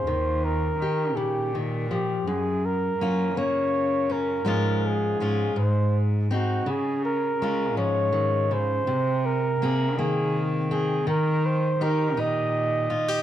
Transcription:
<<
  \new Staff \with { instrumentName = "Flugelhorn" } { \time 6/8 \key des \major \tempo 4. = 54 c''8 bes'4 g'8 r8 g'8 | aes'8 bes'4 des''4 bes'8~ | bes'8 aes'4 c''8 r8 ges'8 | aes'8 bes'4 des''4 c''8~ |
c''8 bes'4 aes'8 r8 aes'8 | bes'8 c''8 bes'8 ees''4. | }
  \new Staff \with { instrumentName = "Steel-string acoustic guitar" } { \time 6/8 \key des \major << { f'4 g'2 | r4 <bes des' f'>8 bes4 des'8 | <f aes des' f'>4 <aes des' f'>4. <c' ees'>8 | r4 <aes des' f'>2~ |
<aes des' f'>4 <bes c' aes'>8 bes4 c'8 | r4 <ees' g'>8 ees'4 f'16 g'16 | } \\ { ees4. des8 ees8 f8 | ges,2. | aes,4. aes,4. | des4. f8 ees8 des8 |
c2. | ees2. | } >> }
  \new Staff \with { instrumentName = "Cello" } { \clef bass \time 6/8 \key des \major ees,4 ees8 bes,4. | ges,4 ges8 des4. | aes,4 aes,8 aes,4. | des4 des8 aes,4. |
c4 c8 ees4. | ees4 ees8 bes,4. | }
>>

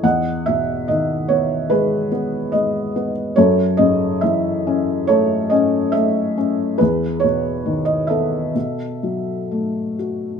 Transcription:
<<
  \new Staff \with { instrumentName = "Felt piano" } { \time 4/4 \key e \major \tempo 4 = 70 << { fis''8 e''8 dis''8 cis''8 b'4 dis''8. r16 | cis''8 dis''8 e''4 cis''8 dis''8 e''4 | b'8 cis''8. dis''16 e''2 r8 | } \\ { dis''2 gis'2 | a'2 a'2 | gis'4. a'2 r8 | } >> }
  \new Staff \with { instrumentName = "Felt piano" } { \clef bass \time 4/4 \key e \major e,8 b,8 dis8 b8 gis8 b8 gis8 b8 | fis,8 cis8 e8 cis'8 a8 cis'8 a8 cis'8 | e,8 b,8 dis8 b8 b,8 fis8 a8 fis'8 | }
>>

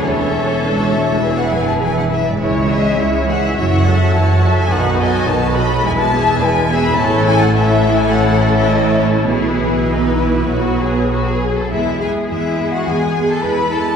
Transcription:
<<
  \new Staff \with { instrumentName = "Violin section" } { \time 4/4 \key e \mixolydian \tempo 4 = 104 e''2~ e''16 fis''16 gis''16 a''16 gis''16 fis''16 e''16 d''16 | \key e \major cis''8 dis''8 e''8 fis''8 e''16 fis''8. a''8. gis''16 | fis''8 gis''8 a''8 b''8 gis''16 a''8. gis''8. b''16 | a''8 gis''16 fis''16 e''8. gis''16 fis''8. e''16 dis''8 cis''8 |
b'2.~ b'8 r8 | e''8 gis''8 e''8. fis''16 gis''8. a''16 b''8 a''8 | }
  \new Staff \with { instrumentName = "Violin section" } { \time 4/4 \key e \mixolydian <a' cis''>2 <gis' b'>4. r8 | \key e \major <e' cis''>8 <gis' e''>8 <e' cis''>8 <gis' e''>8 <fis' cis''>8 <a' e''>8 <fis' cis''>8 <a' e''>8 | <fis' b'>8 <a' dis''>8 <fis' b'>8 <a' dis''>8 b'8 <gis' e''>8 b'8 <gis' e''>8 | <e' a'>4 <e' a'>2. |
<e' gis'>4 dis'8 e'8 fis'8 gis'8 fis'16 gis'8 a'16 | e'8 gis'8 e'8. fis'16 gis'8. a'16 b'8 a'8 | }
  \new Staff \with { instrumentName = "Viola section" } { \time 4/4 \key e \mixolydian << { cis'4 d'4 e'4. r8 | \key e \major e'8 cis'8 e'8 cis'8 e'8 fis'8 e'8 fis'8 | dis'8 fis'8 dis'8 fis'8 e'8 b8 e'8 b8 | cis'4 cis'2. |
b2 b4. r8 | b8 b8 b8 b8 b8 b8 b8 b8 | } \\ { e2 e4. r8 | gis8 e8 gis8 e8 e8 fis8 e8 fis8 | dis8 fis8 dis8 fis8 gis8 e8 gis8 e8 | e4 e2. |
e2 fis4. r8 | gis8 gis8 gis8 gis8 gis8 gis8 gis8 gis8 | } >> }
  \new Staff \with { instrumentName = "Cello section" } { \clef bass \time 4/4 \key e \mixolydian e,4 cis,8 d,8 e,8 fis,8 e,16 fis,8 gis,16 | \key e \major cis,4 cis,4 fis,4 fis,4 | b,4 b,4 e,4 e,4 | a,1 |
b,2 b,4. r8 | gis'2. e'4 | }
  \new Staff \with { instrumentName = "Double bass section" } { \clef bass \time 4/4 \key e \mixolydian e,,2.~ e,,8 r8 | \key e \major cis,4 cis,4 fis,,4 fis,,4 | b,,4 b,,4 e,,4 e,,4 | a,,1 |
b,,2 b,,4. r8 | e,4 e,4 e,4 e,4 | }
>>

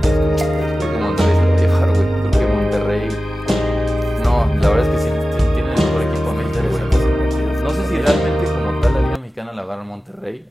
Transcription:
<<
  \new Staff \with { instrumentName = "Grand piano" } { \time 6/8 \key ees \mixolydian \tempo 4. = 52 <ees' aes' bes' des'' ees''>4 r8 <ees' aes' bes' ees''>4 r8 | <ees' g' aes' ces'' c'' ees''>4 r8 <ees' g' aes' c'' ees''>4 r8 | <ees' aes' bes' des'' ees''>4 r8 <f' g' bes' des'' ees''>4 r8 | <ees' g' bes' c'' ees''>4 r8 <ees' g' bes' c'' f''>4 r8 | }
  \new Staff \with { instrumentName = "Grand piano" } { \clef bass \time 6/8 \key ees \mixolydian ees4. r4. | aes,4. r4. | ees4. ees4. | c4. r8 ees'''16 c'''16 bes''16 g''16 | }
  \new Staff \with { instrumentName = "Clean electric guitar" } { \time 6/8 \key ees \mixolydian r8 <aes' f''>16 <g' ees''>16 <f' des''>16 <ees' c''>16 <des' bes'>16 <c' aes'>4~ <c' aes'>16 | r2. | r2. | r2. | }
  \new Staff \with { instrumentName = "Tonewheel organ" } { \time 6/8 \key ees \mixolydian <des bes bes'>2. | <aes c' g''>2. | <bes des' aes'>4. <g des' f'>4. | <bes ees' g'>2. | }
  \new Staff \with { instrumentName = "Tonewheel organ" } { \time 6/8 \key ees \mixolydian ees'2.~ | ees'2.~ | ees'2. | ees2. | }
  \new Staff \with { instrumentName = "Fingered electric bass" } { \clef bass \time 6/8 \key ees \mixolydian r4. f,4 g,,8 | aes,,4. bes,,4 d,8 | ees,4. ees,4 ces,8 | c,4. ees,4 c,8 | }
  \new DrumStaff \with { instrumentName = "Drums" } \drummode { \time 6/8 <hh bd>8 hh8 hh8 <hh sn>8 hh8 hh8 | <hh bd>8 hh8 hh8 <hh sn>8 hh8 <hh bd>8 | <hh bd>8 hh8 <hh bd>8 <hh sn>8 hh8 hh8 | <hh bd>8 hh8 hh8 <hh sn>8 hh8 <hh bd>8 | }
>>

